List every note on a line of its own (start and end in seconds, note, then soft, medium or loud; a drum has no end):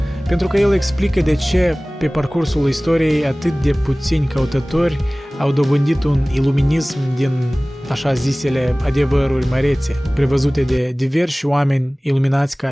0.00 0.55 C#2 loud
0.00 0.54 D#3 medium
0.00 0.54 F3 medium
0.00 0.55 A#3 medium
0.00 0.24 C#5 loud
0.15 high conga medium
0.15 maracas soft
0.26 0.48 F5 loud
0.26 kick medium
0.26 snare soft
0.26 ride medium
0.26 low conga medium
0.26 maracas medium
0.46 0.80 E5 loud
0.46 ride soft
0.46 high conga soft
0.46 maracas soft
0.57 1.18 C2 loud
0.57 1.18 C#3 medium
0.57 1.18 E3 medium
0.57 1.18 A#3 medium
0.57 snare loud
0.57 hi-hat pedal medium
0.57 ride medium
0.57 maracas medium
0.78 1.08 C5 loud
0.78 snare soft
0.78 maracas medium
0.89 ride medium
0.89 high conga medium
0.89 low conga medium
0.89 maracas medium
1.09 kick loud
1.09 ride medium
1.09 maracas soft
1.20 1.71 C2 loud
1.20 2.11 D#3 medium
1.20 2.12 F#3 medium
1.20 2.12 A3 medium
1.20 1.42 D#5 loud
1.20 kick loud
1.20 ride medium
1.20 maracas medium
1.42 1.74 F5 loud
1.42 maracas soft
1.52 kick medium
1.52 ride medium
1.52 maracas medium
1.73 1.85 F#5 loud
1.73 muted upright bass stroke medium
1.73 snare soft
1.73 ride soft
1.73 high conga medium
1.73 maracas medium
1.84 2.51 F#4 medium
1.84 2.05 D#5 loud
2.04 2.34 C5 medium
2.46 3.08 A#1 medium
2.46 2.86 F3 medium
2.46 2.87 G#3 medium
2.46 2.87 A#3 medium
2.46 2.88 C#4 medium
2.46 2.88 G#4 medium
2.46 2.91 G#4 loud
2.46 kick loud
2.46 crash medium
2.46 ride medium
2.46 maracas medium
2.68 maracas soft
2.78 snare soft
2.78 ride medium
2.78 low conga medium
2.78 maracas soft
2.92 3.03 G4 medium
3.00 3.46 G#4 loud
3.00 maracas soft
3.10 3.71 D#2 loud
3.10 snare loud
3.10 hi-hat pedal soft
3.10 ride medium
3.10 maracas medium
3.32 maracas soft
3.40 3.66 F3 medium
3.40 3.66 G#3 medium
3.40 3.67 A#3 medium
3.40 3.67 C4 medium
3.40 3.68 G4 medium
3.40 3.98 G4 loud
3.40 ride medium
3.40 high conga soft
3.40 low conga medium
3.40 maracas medium
3.62 kick loud
3.62 maracas soft
3.74 4.34 C2 loud
3.74 kick medium
3.74 ride medium
3.74 maracas medium
3.95 4.27 G#4 loud
3.95 maracas soft
4.06 kick medium
4.06 ride medium
4.06 maracas medium
4.26 4.68 A#4 loud
4.26 high conga medium
4.26 maracas soft
4.35 4.67 A#1 medium
4.35 4.84 F3 medium
4.35 4.85 G#3 medium
4.35 4.85 A#3 medium
4.35 4.85 C4 medium
4.35 4.86 G4 medium
4.35 snare loud
4.35 hi-hat pedal medium
4.35 ride medium
4.35 maracas medium
4.59 maracas soft
4.68 4.99 C2 loud
4.68 5.66 G#4 loud
4.68 ride medium
4.68 low conga medium
4.68 maracas medium
4.89 ride soft
4.89 maracas soft
5.00 kick loud
5.00 ride medium
5.00 maracas medium
5.21 maracas soft
5.30 5.71 C#3 medium
5.30 5.71 G#3 medium
5.30 5.71 A#3 medium
5.30 5.72 C4 medium
5.30 5.72 E4 medium
5.30 snare soft
5.30 ride soft
5.30 low conga medium
5.30 maracas soft
5.52 maracas soft
5.63 6.01 G4 loud
5.63 snare loud
5.63 hi-hat pedal medium
5.63 ride medium
5.63 maracas medium
5.84 maracas soft
5.94 6.34 D#3 medium
5.94 6.34 F#3 medium
5.94 6.35 A3 medium
5.94 6.35 C4 medium
5.94 6.36 F4 medium
5.94 kick medium
5.94 ride medium
5.94 high conga soft
5.94 low conga medium
5.94 maracas medium
6.15 kick medium
6.15 maracas soft
6.26 6.93 F4 medium
6.26 kick medium
6.26 ride medium
6.26 maracas medium
6.47 maracas soft
6.56 6.82 D#3 medium
6.56 6.82 F#3 medium
6.56 6.83 A3 medium
6.56 6.83 C4 medium
6.56 6.83 F4 medium
6.56 kick medium
6.56 ride medium
6.56 maracas soft
6.78 high conga medium
6.78 maracas soft
6.89 7.56 F#4 medium
6.89 snare loud
6.89 hi-hat pedal medium
6.89 ride medium
6.89 maracas medium
7.11 maracas soft
7.21 ride medium
7.21 low conga medium
7.21 maracas medium
7.41 ride soft
7.41 maracas medium
7.53 8.13 A#1 loud
7.53 8.05 G#4 loud
7.53 kick loud
7.53 ride medium
7.53 maracas medium
7.73 maracas soft
7.82 8.23 D#3 medium
7.82 8.24 G3 medium
7.82 8.24 A#3 medium
7.82 8.24 C#4 medium
7.82 8.25 G4 medium
7.82 snare soft
7.82 ride medium
7.82 low conga medium
7.82 maracas soft
8.05 8.51 G#4 medium
8.05 maracas soft
8.16 8.66 D#2 loud
8.16 snare loud
8.16 hi-hat pedal soft
8.16 ride medium
8.16 maracas medium
8.36 maracas soft
8.45 8.94 F3 medium
8.45 8.95 G#3 medium
8.45 8.95 A#3 soft
8.45 8.96 C4 medium
8.45 8.57 F#4 medium
8.45 9.46 G4 loud
8.45 ride medium
8.45 high conga medium
8.45 low conga medium
8.45 maracas medium
8.55 8.99 G4 medium
8.68 muted upright bass stroke soft
8.68 kick medium
8.68 maracas soft
8.80 9.40 C2 loud
8.80 kick medium
8.80 ride medium
8.80 maracas medium
9.00 maracas soft
9.10 9.50 F3 medium
9.10 9.50 G#3 medium
9.10 9.51 A#3 medium
9.10 9.51 C4 medium
9.10 9.51 G4 medium
9.10 kick medium
9.10 ride medium
9.10 maracas medium
9.32 high conga medium
9.32 maracas soft
9.42 9.73 G#1 medium
9.42 9.77 G#4 medium
9.42 snare loud
9.42 hi-hat pedal medium
9.42 ride medium
9.42 maracas medium
9.64 maracas soft
9.74 10.04 C2 loud
9.74 10.30 A#4 loud
9.74 ride medium
9.74 low conga medium
9.74 maracas medium
9.94 ride soft
9.94 maracas medium
10.03 10.66 C#2 loud
10.03 10.52 D#3 medium
10.03 10.53 G#3 medium
10.03 10.53 A#3 medium
10.03 10.53 C#4 medium
10.03 10.54 F4 medium
10.03 kick loud
10.03 ride medium
10.03 maracas medium
10.25 high conga medium
10.25 maracas soft
10.37 snare soft
10.37 ride soft
10.37 low conga medium
10.37 maracas soft
10.57 10.69 G#4 medium
10.57 ride soft
10.57 high conga soft
10.57 maracas soft
10.68 10.78 C2 loud
10.68 10.78 A#4 loud
10.68 snare loud
10.68 hi-hat pedal medium
10.68 ride medium
10.68 maracas medium